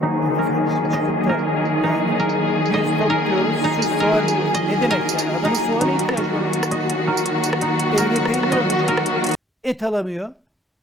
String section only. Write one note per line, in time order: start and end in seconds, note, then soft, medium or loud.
0.00 5.77 D#3 medium
0.00 5.77 F#3 medium
0.00 5.77 A#3 medium
0.00 5.77 G#4 medium
5.81 9.35 D#3 medium
5.81 9.35 F#3 medium
5.81 9.35 A#3 medium
5.81 9.35 F#4 medium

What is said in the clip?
Ama kardeşim çıkıp da yani biz tok diyoruz, siz soğan diyoruz. Ne demek yani? Adamın soğana ihtiyacı var o gün. Evine peynir alacak. Et alamıyor.